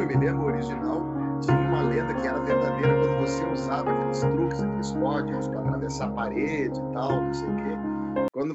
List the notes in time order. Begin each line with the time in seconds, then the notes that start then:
Already playing: C#2 A#3 C#4 D#4 F#4
0.14 C#2
0.48 A#3
0.82 D#4
1.15 C#4
1.48 C#2 F4
1.83 A#3
2.15 C4
2.50 A#3 C5
2.83 C#2 A#4
3.17 C#3
3.52 C4
3.86 A#3 G#4
4.22 C#2 A#4
4.59 G#3
4.95 D#4
5.32 C4
5.65 C#2
6.01 G#3
6.35 D#4
6.71 C4
7.10 C#2 F4
7.48 G#3
7.83 D#4
8.16 C#4 C5